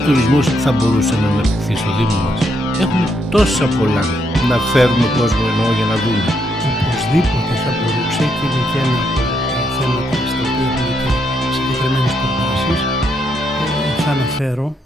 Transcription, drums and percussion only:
0.01 tambourine soft
0.15 closed hi-hat medium
0.15 tambourine medium
0.47 snare loud
0.47 closed hi-hat medium
0.47 tambourine soft
0.80 closed hi-hat medium
0.80 tambourine medium
1.12 closed hi-hat medium
1.12 tambourine soft
1.31 tambourine soft
1.44 kick loud
1.44 closed hi-hat loud
1.44 tambourine medium
1.78 closed hi-hat medium
1.95 tambourine soft
2.10 closed hi-hat medium
2.10 tambourine medium
2.41 snare loud
2.41 closed hi-hat loud
2.41 tambourine soft
2.74 closed hi-hat medium
2.74 tambourine medium
3.06 closed hi-hat medium
3.06 tambourine soft
3.22 tambourine soft
3.38 kick loud
3.38 closed hi-hat loud
3.38 tambourine loud
3.71 closed hi-hat medium
4.02 closed hi-hat medium
4.02 tambourine medium
4.35 kick medium
4.35 snare loud
4.35 closed hi-hat medium
4.35 tambourine soft
4.67 closed hi-hat medium
4.67 tambourine medium
4.84 tambourine soft
4.99 snare medium
4.99 tambourine soft
5.16 snare medium
5.32 kick loud
5.32 closed hi-hat medium
5.65 closed hi-hat medium
5.96 closed hi-hat medium
6.28 snare medium
6.28 closed hi-hat medium
6.60 closed hi-hat medium
6.92 closed hi-hat medium
7.24 kick loud
7.24 closed hi-hat medium
7.57 closed hi-hat medium
7.88 closed hi-hat medium
8.20 snare loud
8.20 closed hi-hat medium
8.52 closed hi-hat medium
8.85 closed hi-hat medium
9.16 kick loud
9.16 closed hi-hat medium
9.49 closed hi-hat soft
9.81 closed hi-hat soft
10.13 snare loud
10.13 closed hi-hat medium
10.45 closed hi-hat medium
10.77 closed hi-hat soft
11.10 kick loud
11.10 closed hi-hat medium
11.41 closed hi-hat medium
11.74 closed hi-hat medium
12.06 snare medium
12.38 high tom medium
12.55 mid tom medium
12.70 mid tom medium
13.03 kick loud
13.03 closed hi-hat medium
13.35 closed hi-hat medium
13.67 closed hi-hat medium
13.99 snare loud
13.99 closed hi-hat medium
14.31 closed hi-hat medium

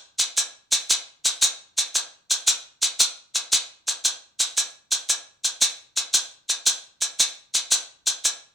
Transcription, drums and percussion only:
0.19 maracas medium
0.37 maracas medium
0.72 maracas medium
0.90 maracas medium
1.25 maracas medium
1.42 maracas medium
1.78 maracas medium
1.95 maracas medium
2.31 maracas medium
2.47 maracas medium
2.82 maracas medium
3.00 maracas medium
3.35 maracas medium
3.53 maracas medium
3.88 maracas medium
4.05 maracas medium
4.40 maracas medium
4.57 maracas medium
4.92 maracas medium
5.09 maracas medium
5.44 maracas medium
5.61 maracas medium
5.97 maracas medium
6.14 maracas medium
6.49 maracas medium
6.66 maracas medium
7.02 maracas medium
7.20 maracas medium
7.55 maracas medium
7.71 maracas medium
8.07 maracas medium
8.25 maracas medium

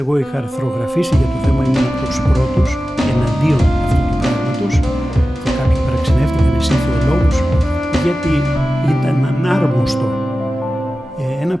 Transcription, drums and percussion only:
1.12 kick loud
1.12 ride medium
1.44 kick medium
1.44 ride soft
1.65 ride soft
1.74 snare loud
1.74 hi-hat pedal soft
1.74 ride medium
1.96 snare soft
2.06 ride medium
2.25 kick medium
2.35 ride medium
2.57 kick medium
2.65 ride soft
2.88 ride soft
2.98 snare loud
2.98 hi-hat pedal soft
2.98 ride medium
3.27 ride medium
3.50 snare soft
3.50 ride soft
3.59 kick loud
3.59 ride medium
3.91 kick medium
3.91 ride medium
4.13 ride soft
4.22 snare loud
4.22 hi-hat pedal soft
4.22 ride medium
4.44 snare soft
4.54 ride medium
4.73 kick medium
4.83 ride medium
5.13 kick medium
5.13 ride soft
5.36 ride soft
5.46 snare loud
5.46 hi-hat pedal soft
5.46 ride medium
5.65 kick loud
5.75 ride medium
5.97 snare soft
5.97 ride soft
6.07 kick loud
6.07 ride medium
6.39 kick medium
6.39 ride soft
6.60 ride soft
6.69 snare loud
6.69 hi-hat pedal soft
6.69 ride medium
6.91 snare soft
7.01 ride medium
7.21 kick medium
7.31 ride medium
7.52 kick medium
7.61 ride medium
7.83 ride soft
7.93 snare loud
7.93 hi-hat pedal soft
7.93 ride medium
8.23 ride medium
8.45 snare soft
8.45 ride soft

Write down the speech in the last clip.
εγώ είχα αρθρογραφήσει για το θέμα ήμουν από τους πρώτους εναντίον αυτού του πράγματος και κάποιοι παραξενεύτηκαν εσύ θεολόγος γιατί ήταν ανάρμοστο ε, ένα